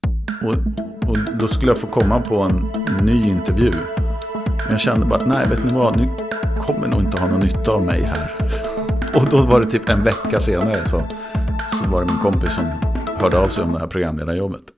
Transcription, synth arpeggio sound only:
X:1
M:4/4
L:1/16
Q:"Swing 16ths" 1/4=122
K:C
V:1 name="Synth arpeggio sound"
A, z A, A, z A, A, z A, A, z A, A, z A, A, | z A, A, z A, A, z A, A, z A, A, z A, A, z | A, A, z A, A, z A, A, z A, A, z A, A, z A, | A, z A, A, z A, A, z A, A, z A, G, z A, E |
z A, A, z A, A, z A, A, z A, A, z A, A, z | A, A, z A, A, z A, A, z A, A, z A, A, z A, | A, z A, A, z A, A, z A, A, z A, A, z A, A, |]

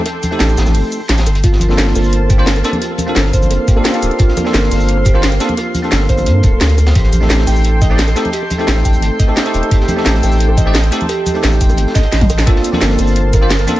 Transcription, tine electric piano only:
X:1
M:4/4
L:1/16
Q:1/4=174
K:Gm
V:1 name="Tine electric piano"
z3 [A,CEGA]8 z4 z | z3 [B,CDFA]8 [B,CDFc] z2 [B,CDFA] z | z3 [B,CDFA]8 [B,CDFA]2 [B,CDFA]3- | [B,CDFA]3 [B,CDFA]8 [B,CDFc] z2 [B,CDFA] z |
z3 [B,CDFA]8 z4 z | z3 [A,CEGA]8 [A,CEGd] z2 [A,CEGA] z | z3 [A,CEGA]8 [A,CEGA]2 [A,CEGA]3- | [A,CEGA]3 [A,CEGA]8 [A,CEGd] z2 [A,CEGA] z |
z3 [A,CEGA]8 z4 z | [B,CDFA]3 [B,CDFA]8 [B,CDFc] z2 [B,CDFA] z |]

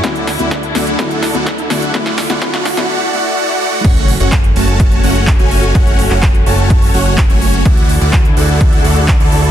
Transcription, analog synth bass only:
X:1
M:4/4
L:1/16
Q:1/4=126
K:F#m
V:1 name="Analog synth bass" clef=bass
D,,3 D,,3 D,,2 z3 D,,3 D,,2 | z3 D,, z3 D,, z8 | F,,,3 F,,,3 F,,,4 F,,,3 F,,,3 | z3 F,,,3 F,,,4 F,,,3 F,,,3 |
D,,3 D,,3 D,,4 D,,3 D,,3 |]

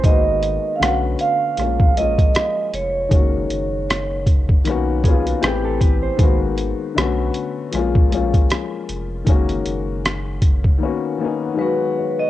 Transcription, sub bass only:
X:1
M:4/4
L:1/16
Q:"Swing 16ths" 1/4=78
K:A#phr
V:1 name="Sub bass" clef=bass
G,,,3 z B,,,2 z2 A,,,2 A,,,2 z2 E,,,2 | F,,,2 F,,,6 B,,,4 =A,,,4 | G,,,3 z B,,,2 z2 A,,,2 A,,,2 z2 E,,,2 | F,,,2 F,,,6 z8 |]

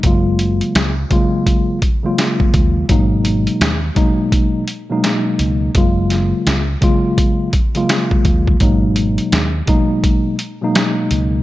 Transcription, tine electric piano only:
X:1
M:4/4
L:1/16
Q:"Swing 16ths" 1/4=84
K:G#dor
V:1 name="Tine electric piano" clef=bass
[C,F,G,A,E]4- [C,F,G,A,E] z [C,F,G,A,E]4 z [C,F,G,A,E]4- [C,F,G,A,E] | [B,,F,G,A,D]4- [B,,F,G,A,D] z [B,,F,G,A,D]4 z [B,,F,G,A,D]4- [B,,F,G,A,D] | [C,F,G,A,E]4- [C,F,G,A,E] z [C,F,G,A,E]4 z [C,F,G,A,E]4- [C,F,G,A,E] | [B,,F,G,A,D]4- [B,,F,G,A,D] z [B,,F,G,A,D]4 z [B,,F,G,A,D]4- [B,,F,G,A,D] |]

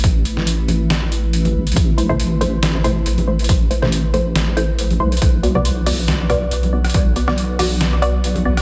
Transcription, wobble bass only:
X:1
M:4/4
L:1/8
Q:"Swing 16ths" 1/4=139
K:Ador
V:1 name="Wobble bass" clef=bass
A,,, A,,,6 A,,, | A,,,6 A,,,2- | A,,, A,,,3 A,,,3 B,,, | B,,,6 B,,,2- |
B,,, B,,,6 B,,, |]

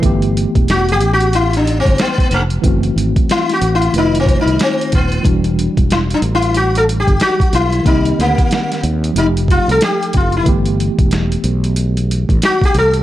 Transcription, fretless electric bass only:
X:1
M:4/4
L:1/16
Q:"Swing 16ths" 1/4=92
K:G
V:1 name="Fretless electric bass" clef=bass
G,,,3 E,,,3 A,,,4- A,,, G,,, z2 =F,,,2 | F,,,2 _A,,, z3 =A,,,2 =F,,,3 C,, z2 _E,,,2 | E,,,3 E,,,3 A,,,4- A,,, G,,, z2 B,,,2 | C,,2 D,, z3 _E,,2 =F,,,3 C,, z2 ^F,,,2 |
G,,,3 E,,,3 B,,,4- B,,, A,,, z2 C,,2 |]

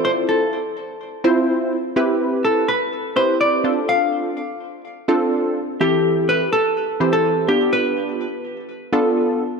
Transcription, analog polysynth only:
X:1
M:4/4
L:1/8
Q:1/4=125
K:C
V:1 name="Analog polysynth"
[CEFA]2 z3 [CEFc]2 z | [CEGB]3 z2 [CEGB]2 [CDFA]- | [CDFA]2 z3 [CDFA]2 z | [E,CEGA]3 z2 [E,CEGc]2 [B,DFG]- |
[B,DFG]2 z3 [B,DFA]2 z |]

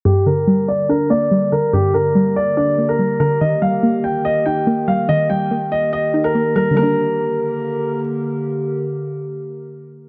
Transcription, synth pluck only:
X:1
M:4/4
L:1/8
Q:1/4=143
K:Gm
V:1 name="Synth pluck" clef=bass
G,, D, G,2 D B, G, D, | G,, D, G,2 D B, G, D, | E, G, B,2 e E B, G, | E, G, B,2 e E B, G, |
[D,G,B,D]8- | [D,G,B,D]8 |]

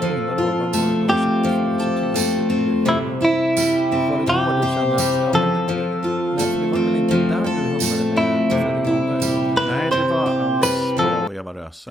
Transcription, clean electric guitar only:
X:1
M:4/4
L:1/8
Q:"Swing 16ths" 1/4=85
K:C
V:1 name="Clean electric guitar"
A3 G4 z | E E3 G3 A- | A6- A E- | E3 B c2 B A |]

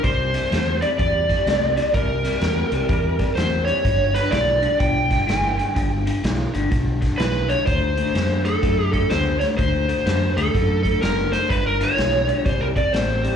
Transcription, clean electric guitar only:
X:1
M:4/4
L:1/8
Q:"Swing" 1/4=126
K:G
V:1 name="Clean electric guitar" clef=bass
[C,G,] [C,G,] [C,A,] [C,G,] [C,G,] [C,G,] [C,A,] [C,G,] | [C,G,] [C,G,] [C,A,] [C,G,] [C,G,] [C,G,] [C,A,] [C,G,] | [G,,D,] [G,,D,] [G,,E,] [G,,D,] [G,,D,] [G,,D,] [G,,E,] [G,,D,] | [G,,D,] [G,,D,] [G,,E,] [G,,D,] [G,,D,] [G,,D,] [G,,E,] [G,,D,] |
[D,A,] [D,A,] [D,B,] [D,A,] [D,A,] [D,A,] [D,B,] [D,A,] | [D,A,] [D,A,] [D,B,] [D,A,] [D,A,] [D,A,] [D,B,] [D,A,] | [G,,D,] [G,,D,] [G,,E,] [G,,D,] [C,G,] [C,G,] [C,A,] [C,G,] |]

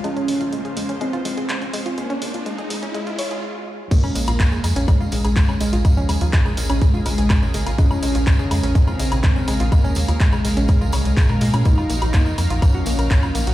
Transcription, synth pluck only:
X:1
M:4/4
L:1/16
Q:1/4=124
K:Bbm
V:1 name="Synth pluck"
A, D A, F A, A A, D A, F A, A A, D A, F | A, D A, F A, A A, D A, F d A z4 | A, D A, F A, A A, D A, F A, A A, D A, F | A, D A, F A, A A, D A, F A, A A, D A, F |
A, D A, F A, A A, D A, F A, A A, D A, F | A, D A, F A, A A, D A, F d A A, B A, D | B, F B, G B, E B, F B, G B, B B, F B, G |]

